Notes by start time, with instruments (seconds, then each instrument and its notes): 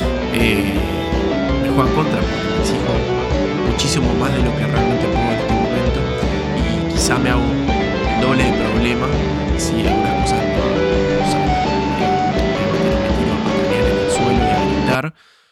Already playing: fingered electric bass B1, distorted electric guitar B2 B3
0.03 transistor combo organ E4 A4, electric slide guitar C5, kick, open hi-hat
0.07 transistor combo organ C#5
0.22 electric slide guitar A4
0.39 fingered electric bass D2, distorted electric guitar D3 D4, transistor combo organ E4 A4 C#5, electric slide guitar A4, kick, snare, open hi-hat
0.75 fingered electric bass E2, distorted electric guitar E3 E4, transistor combo organ E4 A4 C#5, kick, open hi-hat
1.11 transistor combo organ E4 A4 C#5, kick, snare, open hi-hat
1.31 fingered electric bass C#2, distorted electric guitar C#3 C#4, electric slide guitar E5
1.48 transistor combo organ E4 A4 C#5, electric slide guitar C5, kick, open hi-hat
1.70 electric slide guitar G4
1.85 fingered electric bass A1, distorted electric guitar A2 A3, transistor combo organ E4 A4, kick, snare, open hi-hat
1.89 transistor combo organ B4
2.06 electric slide guitar C5
2.21 fingered electric bass A1, distorted electric guitar A2 A3, transistor combo organ E4 A4 C#5, electric slide guitar A4, kick, crash
2.58 transistor combo organ E4 A4, kick, snare, open hi-hat
2.63 transistor combo organ C#5
2.77 fingered electric bass B1, distorted electric guitar B2 B3
2.86 electric slide guitar C#5
2.95 transistor combo organ E4 A4, electric slide guitar A4, kick, open hi-hat
3.00 transistor combo organ C#5
3.08 electric slide guitar F#4
3.17 electric slide guitar A4
3.30 fingered electric bass D2, distorted electric guitar D3, transistor combo organ E4, electric slide guitar C#5, kick, snare, open hi-hat
3.34 distorted electric guitar D4, transistor combo organ A4 C#5
3.45 electric slide guitar A4
3.58 electric slide guitar F#4
3.66 fingered electric bass E2, distorted electric guitar E3 E4, transistor combo organ E4 A4, electric slide guitar A4, kick, open hi-hat
3.71 transistor combo organ B4
3.80 electric slide guitar A4
4.02 transistor combo organ E4 A4 C#5, kick, snare, open hi-hat
4.22 fingered electric bass C#2, distorted electric guitar C#3 C#4
4.40 fingered electric bass D2, distorted electric guitar D3 D4, transistor combo organ E4 A4 C#5, kick, open hi-hat
4.76 fingered electric bass B1, distorted electric guitar B2 B3, transistor combo organ E4 A4, electric slide guitar G5, kick, snare, open hi-hat
4.81 transistor combo organ C#5
4.91 electric slide guitar E5
4.95 fingered electric bass E2, distorted electric guitar E3 E4
5.03 electric slide guitar C5
5.12 fingered electric bass A1, distorted electric guitar A2 A3, transistor combo organ E4, electric slide guitar G5, kick, crash
5.17 transistor combo organ A4 C#5
5.30 electric slide guitar E5
5.39 electric slide guitar C5
5.49 transistor combo organ E4 A4, electric slide guitar G5, kick, snare, open hi-hat
5.54 transistor combo organ E5
5.65 distorted electric guitar B2, electric slide guitar E5
5.70 fingered electric bass B1, distorted electric guitar B3
5.76 electric slide guitar C5
5.86 transistor combo organ E4 A4, electric slide guitar A4, kick, open hi-hat
5.91 transistor combo organ C#5
6.22 fingered electric bass D2, distorted electric guitar D3 D4, transistor combo organ E4 A4 C#5, kick, snare, open hi-hat
6.59 fingered electric bass E2, distorted electric guitar E3 E4, transistor combo organ E4 A4 E5, kick, open hi-hat
6.96 transistor combo organ E4 A4 E5, kick, snare, open hi-hat
7.16 fingered electric bass C#2, distorted electric guitar C#3 C#4
7.31 transistor combo organ E4 A4 C#5, kick, open hi-hat
7.68 fingered electric bass A1, distorted electric guitar A2 A3, transistor combo organ E4 A4 C#5, electric slide guitar G5, kick, snare
7.80 electric slide guitar E5
7.94 electric slide guitar C5
8.04 fingered electric bass A1, distorted electric guitar A2 A3, transistor combo organ E4 B4, electric slide guitar G5, kick, crash
8.09 transistor combo organ A4
8.20 electric slide guitar E5
8.31 electric slide guitar C5
8.40 transistor combo organ E4 A4 C#5, electric slide guitar G5, kick, snare, open hi-hat
8.52 electric slide guitar E5
8.59 fingered electric bass B1, distorted electric guitar B2 B3
8.64 electric slide guitar C5
8.76 transistor combo organ E4, electric slide guitar A4, kick, open hi-hat
8.80 transistor combo organ A4 C#5
9.12 fingered electric bass D2, distorted electric guitar D3, transistor combo organ E4 A4 C#5, kick, snare, open hi-hat
9.17 distorted electric guitar D4
9.47 fingered electric bass E2, transistor combo organ E4, kick, open hi-hat
9.51 distorted electric guitar E3 E4, transistor combo organ A4 C#5
9.83 transistor combo organ E4 A4 E5, kick, snare, open hi-hat
9.87 electric slide guitar G5
10.03 fingered electric bass C#2, distorted electric guitar C#3 C#4
10.19 fingered electric bass D2, distorted electric guitar D3 D4, transistor combo organ E4 A4 C#5, kick, snare
10.38 electric slide guitar E5, snare
10.54 fingered electric bass B1, distorted electric guitar B2 B3, transistor combo organ E4 A4 C#5, electric slide guitar C5, kick, snare
10.59 electric slide guitar D5
10.74 fingered electric bass E2, distorted electric guitar E3 E4, electric slide guitar B4, snare
10.92 fingered electric bass G1, distorted electric guitar G2, kick, snare, crash
10.96 distorted electric guitar D3 G3
11.10 fingered electric bass E1, ride
11.20 electric slide guitar G5
11.27 fingered electric bass G1, snare, ride
11.46 fingered electric bass F#1, distorted electric guitar D3 A3, electric slide guitar F#5, kick, crash
11.52 distorted electric guitar D4
11.65 fingered electric bass C#2, electric slide guitar A5, snare
11.82 ride
12.00 fingered electric bass F#1, electric slide guitar F#5, snare, ride
12.18 ride
12.33 fingered electric bass A1, electric slide guitar E5, kick, snare, ride
12.38 distorted electric guitar A2 E3
12.42 distorted electric guitar A3
12.55 fingered electric bass G1, electric slide guitar C#5, ride
12.73 fingered electric bass A1, electric slide guitar C#5, snare, ride
12.91 fingered electric bass G2, kick, ride
13.10 fingered electric bass E2, kick, snare, ride
13.28 ride
13.46 fingered electric bass A1, snare, ride
13.51 electric slide guitar C#5
13.64 distorted electric guitar A2 E3 A3, ride
13.70 electric slide guitar B4
13.82 fingered electric bass G1, distorted electric guitar G2 D3, kick, snare, crash
13.88 distorted electric guitar G3
14.00 fingered electric bass E1, ride
14.15 fingered electric bass G1, electric slide guitar G5, snare, ride
14.35 fingered electric bass F#1, distorted electric guitar D3, kick, ride
14.40 distorted electric guitar A3 D4, electric slide guitar F#5
14.54 fingered electric bass C#2, snare, ride
14.58 electric slide guitar A5
14.73 ride
14.90 fingered electric bass G#1, snare, ride